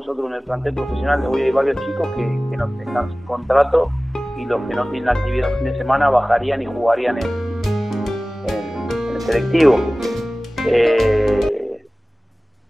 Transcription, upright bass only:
0.47 C2
0.88 C#2
1.31 D#2
1.74 G2
2.16 C3
2.59 G#2
3.01 F2
3.42 C#2
3.84 C2
4.26 A#1
4.68 G#1
5.10 G1
5.53 C2
5.95 G#1
6.37 G1
7.22 F2
7.63 G#2
8.06 G2
8.48 F2
8.90 A#1
9.32 C2
9.74 C#2
10.01 muted upright bass stroke
10.14 A#1
10.57 F1
10.86 muted upright bass stroke
10.99 G1
11.41 G#1

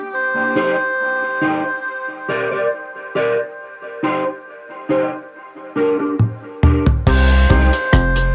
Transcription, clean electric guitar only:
0.55 D#4 G4 C5
1.41 D#4 G4 C5
2.29 G4 A#4 D5
2.51 G4 A#4 D5
3.15 G4 A#4 D5
4.03 D#4 G4 C5
4.89 D#4 G4 C5
5.76 D4 G4 A#4
5.99 D4 G4 A#4
6.63 D4 G4 A#4
7.50 D#4 G4 C5

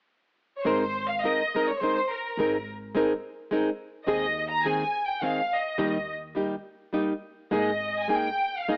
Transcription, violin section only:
0.57 C#5
0.64 C5
1.08 F5
1.22 D#5
1.68 C#5
1.81 C5
2.12 A#4
4.08 D#5
4.50 A#5
4.65 G#5
5.07 G5
5.23 F5
5.53 D#5
7.55 D#5
7.98 G#5
8.13 G5
8.58 F5
8.71 D#5

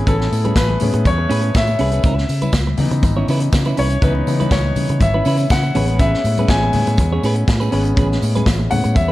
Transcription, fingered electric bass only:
0.07 A1
0.32 A2
0.56 A1
0.81 A2
0.94 A2
1.06 E2
1.30 A2
1.55 A2
1.79 C2
2.04 C#2
2.29 C#3
2.53 C#2
2.78 C#3
2.91 C#3
3.03 G#1
3.28 C#3
3.53 C#3
3.78 C2
4.02 C#2
4.27 C#3
4.51 C#2
4.76 C#3
4.90 C#3
5.01 G#1
5.26 C#3
5.51 C#3
5.75 A1
6.24 A2
6.49 A1
6.74 A2
6.87 A2
6.98 E2
7.23 A2
7.48 A2
7.72 G#1
7.97 A1
8.22 A2
8.47 A1
8.72 A2
8.85 A2
8.96 E2

